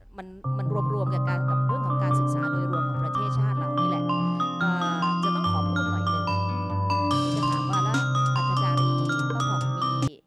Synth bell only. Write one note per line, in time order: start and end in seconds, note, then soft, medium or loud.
0.44 0.74 D6 loud
0.76 0.85 C6 medium
1.07 1.25 D#6 medium
1.27 1.46 F6 medium
1.48 1.67 D#6 medium
1.69 1.87 C6 medium
1.90 2.08 D6 medium
2.11 2.41 D6 loud
2.43 2.51 F6 medium
2.73 3.12 D#6 medium
3.15 3.74 D6 medium
3.77 4.07 D6 medium
4.09 4.18 C6 medium
4.40 4.58 D#6 medium
4.61 4.79 F6 medium
4.82 5.00 D#6 medium
5.02 5.21 C6 medium
5.23 5.42 D6 medium
5.44 5.74 D6 loud
5.76 5.85 F6 medium
6.07 6.25 D6 medium
6.27 6.86 B5 medium
6.90 7.08 B5 medium
7.11 7.41 D6 loud
7.43 7.51 C6 medium
7.73 7.91 D#6 medium
7.94 8.12 F6 medium
8.15 8.33 D#6 medium
8.36 8.54 C6 medium
8.57 8.75 D6 medium
8.77 9.07 D6 loud
9.09 9.18 F6 medium
9.40 9.79 D#6 medium
9.82 10.08 D6 medium